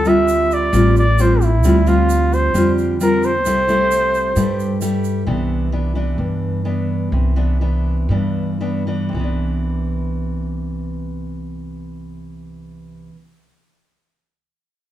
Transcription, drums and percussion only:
0.05 shaker
0.28 shaker
0.51 shaker
0.73 shaker
0.96 shaker
1.19 shaker
1.41 shaker
1.64 shaker
1.87 shaker
2.10 shaker
2.33 shaker
2.55 shaker
2.78 shaker
3.01 shaker
3.23 shaker
3.46 shaker
3.69 shaker
3.91 shaker
4.14 shaker
4.36 shaker
4.60 shaker
4.81 shaker
5.04 shaker

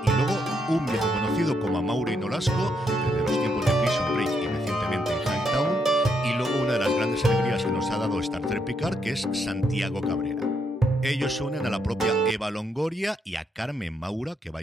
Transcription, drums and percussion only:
0.07 darbuka dum
0.27 darbuka tek
0.88 darbuka tek
1.27 darbuka tek
1.48 darbuka tek
1.67 darbuka tek
2.07 darbuka tek
2.27 darbuka tek
2.47 darbuka dum
2.67 darbuka dum
2.87 darbuka dum
3.07 darbuka dum
3.26 darbuka tek
3.47 darbuka tek
3.67 darbuka dum
3.87 darbuka tek
4.07 darbuka tek
4.46 darbuka tek
4.86 darbuka tek
5.06 darbuka tek
5.26 darbuka tek, darbuka dum
5.46 darbuka tek
5.65 darbuka tek
5.86 darbuka tek
6.05 darbuka dum
6.45 darbuka tek
6.85 darbuka tek
7.24 darbuka dum
7.45 darbuka tek
7.65 darbuka tek
8.04 darbuka tek
8.43 darbuka tek
8.63 darbuka tek
8.83 darbuka tek, darbuka dum
9.04 darbuka tek
9.24 darbuka tek
9.43 darbuka tek
9.63 darbuka dum
10.03 darbuka tek
10.42 darbuka tek
10.82 darbuka dum
11.02 darbuka tek
11.22 darbuka tek
11.60 darbuka tek
12.00 darbuka tek
12.20 darbuka tek

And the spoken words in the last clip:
Y luego un viejo conocido como Amaury Nolasco, desde los tiempos de Prison Break y recientemente en Hightown, y luego una de las grandes alegrías que nos ha dado Star Trek Picard, que es Santiago Cabrera. Ellos se unen a la propia Eva Longoria y a Carmen Maura, que va a